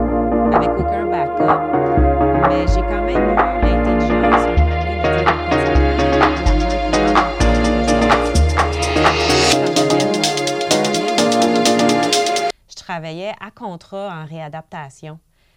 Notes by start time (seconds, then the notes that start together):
Already playing: A#1 F4 G#4 F5
0.08 A#2 D4 F4 G#4 A#4 D5, shaker
0.28 A#2 D4 F4 G#4 A#4 D5 F5
0.32 shaker
0.45 A#2 D4 F4 G#4 A#4 D5, shaker
0.55 D4 F4 G#4 A#4 D5, clap, shaker
0.69 shaker
0.79 D#2 D#4, shaker
0.93 shaker
1.03 C#5, shaker
1.26 shaker
1.40 D#3 D#4 F#4 A#4 C#5 D#5, shaker
1.49 clap, shaker
1.64 shaker
1.73 C#3 D#4 F#4 A#4 C#5 F#5, shaker
1.87 shaker
1.97 C#2 C#3 C#4 D#4 F4 G#4 C#5, shaker
2.20 C#3 C#4 D#4 F4 G#4 C#5, shaker
2.34 C#3 C#4 D#4 F4 G#4 C#5, shaker
2.44 C#4 D#4 F4 G#4 C#5, clap, shaker
2.58 shaker
2.68 G#1, shaker
2.82 shaker
2.92 shaker
3.15 G#3 D#4 F#4 G#4 B4 D#5, shaker
3.29 shaker
3.38 clap, shaker
3.62 A#1 A#2 D4 F4 G#4 A#4 D5, shaker
3.76 A#4, shaker
3.86 A#2 D4 F4 G#4 A#4 D5, shaker
3.96 F5
4.10 A#2 D4 F4 G#4 A#4 D5, shaker
4.23 A#2 D4 F4 G#4 A#4 D5, shaker
4.33 D4 F4 G#4 A#4 D5, clap, shaker
4.47 shaker
4.57 D#2 D#4, shaker
4.71 shaker
4.81 shaker
4.98 C#5
5.04 D#3 D#4 F#4 A#4 C#5 D#5, shaker
5.18 shaker
5.27 clap, shaker
5.51 C#3 D#4 F#4 A#4 C#5 D#5, shaker
5.66 shaker
5.75 C#2 C#3 C#4 D#4 F4 G#4 C#5, shaker
5.99 C#3 C#4 D#4 F4 G#4 C#5, shaker
6.12 C#3 C#4 D#4 F4 G#4 C#5, shaker
6.22 C#4 D#4 F4 G#4 C#5, clap, shaker
6.36 shaker
6.46 G#1, shaker
6.60 shaker
6.70 shaker
6.93 G#3 D#4 F#4 G#4 B4 D#5, shaker
7.07 shaker
7.16 clap, shaker
7.40 A#1 A#2 D4 F4 G#4 A#4 D5, shaker
7.46 A#4
7.55 shaker
7.64 A#2 D4 F4 G#4 A#4 D5, shaker
7.83 F5
7.87 A#2 D4 F4 G#4 A#4 D5, shaker
8.01 A#2 D4 F4 G#4 A#4 D5, shaker
8.11 D4 F4 G#4 A#4 D5, clap, shaker
8.25 shaker
8.35 D#2 D#4, shaker
8.49 shaker
8.58 clap, reverse cymbal, shaker
8.73 shaker
8.80 C#5, shaker
8.96 D#3 D#4 F#4 A#4 C#5 D#5, shaker
9.05 clap, shaker
9.20 shaker
9.29 C#3 D#4 F#4 A#4 C#5 F#5, shaker
9.43 shaker
9.53 C#3 D#4 F4 G#4 C#5 D#5 F5, closed hi-hat, riser, shaker
9.66 closed hi-hat
9.76 C#3 D#4 F4 G#4 C#5 D#5, open hi-hat, shaker
9.90 C#3 D#4 F4 G#4 C#5 D#5, closed hi-hat, shaker
10.00 G#3 D#4 F4 G#4 C#5 D#5, closed hi-hat, shaker
10.14 closed hi-hat, shaker
10.24 open hi-hat, shaker
10.37 closed hi-hat, shaker
10.47 closed hi-hat, shaker
10.61 closed hi-hat
10.71 G#3 D#4 F#4 G#4 B4 D#5, open hi-hat, shaker
10.85 closed hi-hat, shaker
10.94 closed hi-hat, shaker
11.08 closed hi-hat
11.18 A#2 D4 F4 G#4 A#4 D5, open hi-hat, shaker
11.32 closed hi-hat, shaker
11.42 A#2 D4 F4 G#4 A#4 D5, closed hi-hat, shaker
11.56 closed hi-hat
11.61 A#2 D4 F4 G#4 A#4 D5 F5
11.65 open hi-hat, shaker
11.79 A#2 D4 F4 G#4 A#4 D5, closed hi-hat, shaker
11.89 D4 F4 G#4 A#4 D5, closed hi-hat, shaker
12.03 closed hi-hat, shaker
12.12 D#4, open hi-hat, shaker
12.26 closed hi-hat, shaker
12.36 closed hi-hat, shaker